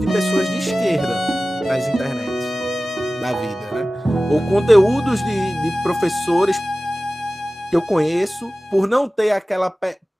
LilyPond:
<<
  \new Staff \with { instrumentName = "Violin" } { \time 6/8 \key e \major \tempo 4. = 50 dis''4 e''8 fis''4 e''8 | dis''2~ dis''8 r8 | gis''2.~ | gis''2. | }
  \new Staff \with { instrumentName = "Felt piano" } { \time 6/8 \key e \major fis8 cis'8 a'8 cis''8 cis'8 a'8 | b8 fis'8 b'8 fis'8 <b' gis''>8 <fis' e''>8 | <e, b, gis e' b' fis''>2.~ | <e, b, gis e' b' fis''>2. | }
>>